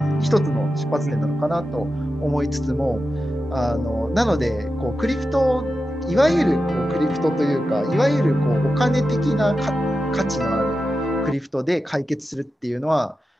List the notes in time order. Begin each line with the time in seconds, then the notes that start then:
Already playing: G2 D3 A#3 C4 D4 G4 D5
0.92 D2
1.43 C4
2.01 A4
3.02 C5
5.05 A4
6.28 F3 G4
6.69 E4
7.10 E3
7.51 C2 G3
7.92 D3
8.03 E4
9.57 C4
10.40 E5